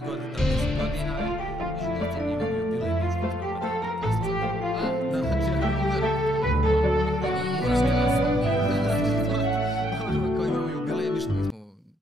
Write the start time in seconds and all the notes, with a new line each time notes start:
Already playing: D3 A3 D4 E4 F#4 D5 F#5
0.17 D4 F#4
0.38 D2 D3 C4 C5, concert bass drum, crash
0.48 D4
0.58 A3 D4 D5
0.68 F4
0.78 A3 D5 F5
0.88 A4
0.98 E4 E5 F5
1.09 D6
1.17 A3 F4 D5 F5
1.29 A4
1.38 F4 G4 G5
1.49 A3
1.59 F2 F3 F4 F5
1.70 A3
1.79 E4 F4 E5
1.90 D5
2.00 A3 A4 D5 F5
2.10 F5
2.20 D4 D5 D6
2.31 A5
2.40 A3 A4 D5 F5 D6
2.51 F5
2.61 D5
2.71 F4
2.81 F2 F3 E4 E5
2.91 A3
3.01 F4 F5
3.11 C5
3.21 A3 A4 C5 F5
3.32 F5
3.42 G4 G5 C6
3.51 A5
3.62 A3 A4 C5 F5 A5 C6
3.72 F5
3.81 A#4 C5 A#5
3.92 F4
4.02 A1 A2 A4 A5
4.12 F3
4.22 A3 G4 G5
4.31 F4
4.42 A3 C5 F5
4.51 A4
4.62 F4 F5
4.72 C6
4.82 A3 C4 C5 F5
4.91 A4
5.02 F4
5.12 A3
5.22 C#2 C#3 E4 E5
5.33 G3
5.43 A3
5.53 G4
5.61 A3 G4 E5 G5
5.72 A4
5.83 G5
5.93 E6
6.01 A3 A4 E5 G5 A5
6.13 A4
6.23 G4
6.33 A3
6.42 D2 D3 B4 B5
6.53 D4
6.62 F#3 A4 A5
6.73 F#4
6.82 F#3 D5 F#5
6.92 F#4
7.02 F#5
7.12 D6
7.22 F#3 F#4 D5 F#5
7.33 F#4
7.43 F#3
7.53 D4
7.62 B1 B2 B3 B4 D5 F#5
7.72 F#3
7.83 B3 C#4 C#5
7.92 F#4
8.03 A1 D5
8.13 B4
8.22 D4 D5 F#5
8.33 D6
8.43 G1 G2 B3 E4 E5 G5
8.54 G3
8.63 B3 D4 D5
8.74 E4
8.84 A1 A2 A3 D4 D5 E5
8.95 E3
9.05 A3
9.16 E4
9.25 A3 C#4 C#5 E5
9.36 A4
9.46 E5 F#5
9.57 E6
9.67 E5
9.77 A4
9.88 E4 G5
9.98 A3
10.07 D2 D3 A3 F#4
10.28 D4
10.48 A3 B3 E4 D5 F#5
10.69 D4 F#4
10.89 A3 F#4 D5 F#5
11.09 E4 F#4
11.30 G1 G2 G3 D4